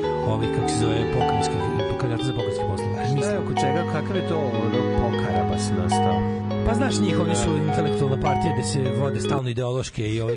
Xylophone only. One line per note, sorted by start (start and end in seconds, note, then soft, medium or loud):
0.04 0.29 A5 medium
0.23 0.48 G5 medium
0.62 0.88 F#5 medium
1.21 1.46 A5 medium
1.60 1.86 B5 medium
2.00 2.25 G5 medium
2.59 2.84 G#5 medium
2.98 3.23 F#5 medium
3.57 3.82 A#5 medium
4.35 4.60 G#5 medium
4.94 5.19 G#5 medium
5.33 5.58 F#5 medium
5.92 6.17 A#5 medium
6.70 6.96 G#5 medium
7.29 7.54 G#5 medium
7.68 7.94 F#5 medium
8.27 8.52 A#5 medium